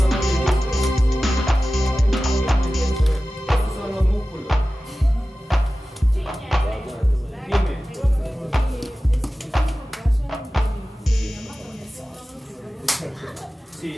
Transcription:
Already playing: analog synth pad C3 C4 G4, string section G4 C5 C6
0.11 snare, closed hi-hat
0.22 sub bass C2, open hi-hat
0.36 closed hi-hat
0.47 kick, clap, closed hi-hat
0.62 closed hi-hat
0.73 sub bass C2, open hi-hat
0.87 closed hi-hat
0.98 kick, closed hi-hat
1.12 closed hi-hat
1.23 sub bass C2, snare, open hi-hat
1.37 snare, closed hi-hat
1.48 kick, clap, closed hi-hat
1.62 open hi-hat
1.73 sub bass C2, open hi-hat
1.88 closed hi-hat
1.99 kick, closed hi-hat
2.13 snare, closed hi-hat
2.24 sub bass C2, clap, open hi-hat
2.38 closed hi-hat
2.49 kick, clap, closed hi-hat
2.63 closed hi-hat
2.74 sub bass C2, open hi-hat
2.88 closed hi-hat
3.00 kick
3.50 kick, clap
4.00 kick
4.51 kick, clap
5.01 kick
5.52 kick, clap
6.02 kick
6.28 clap
6.52 kick, clap
7.03 kick
7.53 kick, clap
8.04 kick
8.54 kick, clap
9.05 kick
9.55 kick, clap
10.05 kick
10.31 clap
10.56 kick, clap
11.06 kick, crash

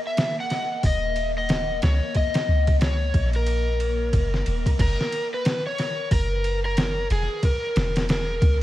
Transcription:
Already playing: synth drone A#3 A#4
0.07 electric slide guitar E5
0.17 snare, ride
0.40 electric slide guitar F#5
0.50 snare, ride
0.83 808-style bass D#1, electric slide guitar D#5, kick, open hi-hat
1.16 ride
1.38 electric slide guitar D#5
1.49 snare, ride
1.82 808-style bass C#2, electric slide guitar C#5, snare, ride
2.15 electric slide guitar D#5, kick, ride
2.34 snare, ride
2.48 808-style bass C#2
2.67 kick, ride
2.81 electric slide guitar C#5, snare, ride
3.14 808-style bass A#1, kick, ride
3.33 electric slide guitar A#4, ride
3.46 ride
3.80 ride
4.13 808-style bass F#1, kick, ride
4.34 snare
4.46 808-style bass D#1, ride
4.66 kick, ride
4.79 808-style bass F#1, electric slide guitar A#4, kick, crash, ride
5.01 snare
5.12 ride
5.34 electric slide guitar B4
5.45 snare, ride
5.67 electric slide guitar C#5
5.78 snare, ride
6.11 808-style bass F#1, electric slide guitar A#4, kick, open hi-hat
6.44 ride
6.65 electric slide guitar A#4
6.77 snare, ride
7.10 808-style bass E1, electric slide guitar G#4, ride
7.43 electric slide guitar A#4, kick, ride
7.76 808-style bass E1, snare, ride
7.96 snare, ride
8.09 electric slide guitar A#4, snare, ride
8.42 808-style bass C#2, kick, ride

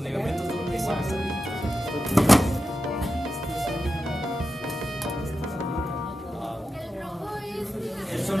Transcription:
0.25 upright bass D#2, violin F5, davul low
0.37 davul high
0.48 hammered dulcimer A#3 D#4 F#4 A#4, violin D#5, davul high
0.58 davul high
0.67 upright bass A#1, violin F5, davul high
0.79 davul high
0.89 hammered dulcimer A#3 D#4 F#4 A#4, violin D#5, davul high
1.00 davul high
1.08 upright bass D#2, violin G#5, davul low
1.19 davul high
1.29 hammered dulcimer A#3 D#4 F#4 A#4, davul high
1.38 davul high
1.45 hammered dulcimer A#3 D#4 F#4 A#4, violin F#5, davul high
1.63 upright bass A#1, violin F5, davul low
1.76 davul high
1.86 hammered dulcimer A#3 D4 F4 A#4, violin D#5, davul high
1.97 davul high
2.05 upright bass F2, davul high
2.17 davul high
2.23 violin F5
2.28 hammered dulcimer A#3 D4 F4 A#4, violin D#5, davul high
2.37 davul high
2.47 upright bass A#1, violin F5, davul low
2.57 davul high
2.68 hammered dulcimer A#3 D4 F4 A#4
2.76 davul high
2.84 hammered dulcimer A#3 D4 F4 A#4, violin D5, davul high
3.01 upright bass D#2, violin F5, davul low
3.14 davul high
3.24 hammered dulcimer A#3 D#4 F#4 A#4, violin D#5, davul high
3.34 davul high
3.43 upright bass A#1, violin F5, davul high
3.55 davul high
3.66 hammered dulcimer A#3 D#4 F#4 A#4, violin D#5, davul high
3.76 davul high
3.85 upright bass D#2, violin G#5, davul low
3.96 davul high
4.05 hammered dulcimer A#3 D#4 F#4 A#4, violin F#5, davul high
4.15 davul high
4.22 hammered dulcimer A#3 D#4 F#4 A#4, violin F5, davul high
4.40 upright bass D#2, violin D#5, davul low
4.53 davul high
4.62 hammered dulcimer A#3 D#4 F#4 A#4, davul high
4.73 davul high
4.81 upright bass A#1, davul high
4.93 davul high
5.05 hammered dulcimer A#3 D#4 F#4 A#4, davul high
5.14 davul high
5.23 upright bass D#2, davul low
5.33 davul high
5.41 hammered dulcimer A#3 D#4 F#4 A#4, davul high
5.53 davul high
5.58 hammered dulcimer A#3 D#4 F#4 A#4, davul high
5.75 upright bass D#2, hammered dulcimer A#3 D#4 F#4 A#4, davul low

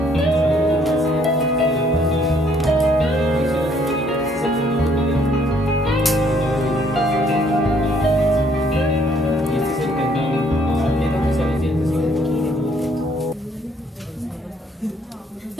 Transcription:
Already playing: fingered electric bass C#2, analog synth pad D#3 A#3 C#4 G4, clean electric guitar D#3 A#3 C#4 G4
0.15 fingered electric bass E2, analog synth pad D#3 B3 G#4, clean electric guitar D#3, electric slide guitar D#5
0.33 clean electric guitar B3
0.51 clean electric guitar D#4, vibraphone G#4
0.69 clean electric guitar B3
0.87 clean electric guitar D#4
1.05 clean electric guitar G#4
1.25 electric slide guitar E5
1.41 clean electric guitar G#4
1.58 clean electric guitar D#3, electric slide guitar E5
1.76 clean electric guitar B3
1.94 fingered electric bass E2
2.11 clean electric guitar B3
2.30 fingered electric bass D#2
2.47 clean electric guitar G#4
2.64 fingered electric bass C#2, clean electric guitar D#4, electric slide guitar D#5
2.83 clean electric guitar G#4
3.00 fingered electric bass D#2, analog synth pad C#3 A#3, clean electric guitar A#3, electric slide guitar C5
3.19 clean electric guitar A#3
3.35 clean electric guitar C#4, vibraphone F4
3.54 clean electric guitar A#3
3.72 clean electric guitar C#4
3.90 clean electric guitar G#4
4.08 clean electric guitar C#4, electric slide guitar A#4
4.26 clean electric guitar G#4
4.44 clean electric guitar A#3, electric slide guitar G#4
4.61 clean electric guitar A#3
4.79 fingered electric bass D#2, clean electric guitar C#4
4.97 clean electric guitar A#3
5.15 fingered electric bass C#2, clean electric guitar C#4
5.33 clean electric guitar G#4
5.51 fingered electric bass G1, clean electric guitar C#4
5.68 clean electric guitar G#4
5.85 fingered electric bass G#1, analog synth pad C3 G#3 G4, clean electric guitar D#3, electric slide guitar C5
6.04 clean electric guitar G#3
6.22 clean electric guitar C4
6.41 clean electric guitar G#3
6.58 clean electric guitar C4
6.76 clean electric guitar G4
6.93 clean electric guitar C4, vibraphone D#4, electric slide guitar F5
7.12 clean electric guitar G4
7.29 clean electric guitar D#3
7.47 clean electric guitar G#3
7.65 fingered electric bass G#1, clean electric guitar C4
7.83 clean electric guitar G#3
8.00 fingered electric bass G1, clean electric guitar C4, electric slide guitar D#5
8.18 clean electric guitar G4
8.37 fingered electric bass C#2, clean electric guitar C4
8.54 clean electric guitar G4
8.72 fingered electric bass D#2, analog synth pad C#3 A#3 G4, clean electric guitar D#3
8.76 electric slide guitar C#5
8.90 clean electric guitar A#3
9.07 clean electric guitar C#4
9.25 clean electric guitar A#3
9.44 clean electric guitar C#4
9.62 clean electric guitar G4
9.79 clean electric guitar C#4
9.97 clean electric guitar G4
10.15 clean electric guitar D#3
10.33 clean electric guitar A#3
10.50 fingered electric bass D#2, clean electric guitar C#4
10.68 clean electric guitar A#3
10.85 fingered electric bass C#2, clean electric guitar C#4
11.04 clean electric guitar G4
11.22 fingered electric bass C#2, clean electric guitar C#4
11.40 clean electric guitar G4
11.58 fingered electric bass E2, clean electric guitar D#3, analog synth pad D#3 B3 D#4 G#4
11.94 clean electric guitar B3
12.29 clean electric guitar D#4
12.65 clean electric guitar G#4
13.00 clean electric guitar B3

